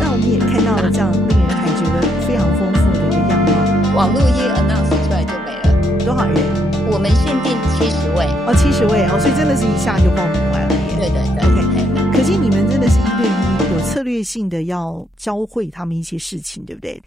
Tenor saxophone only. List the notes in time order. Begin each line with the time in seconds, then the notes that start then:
0.94 D4
1.30 C4
2.02 D4
2.73 D4
2.82 D#4
2.89 D4
3.10 F4
3.83 C4
4.19 D4
4.91 D#4
6.73 D4
7.10 C4
7.82 D4
8.53 D4
8.89 F4
9.62 C4
9.98 D4
10.69 D#4
12.52 D4
12.87 C4
13.60 D4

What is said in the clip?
那我们也看到了这样令人还觉得非常丰富的一个样貌。网络一 announce 出来就没了，多少人？我们限定七十位哦，七十位哦，所以真的是一下就报名完了耶。对对对，OK。可惜你们真的是一对一，有策略性的要教会他们一些事情，对不对？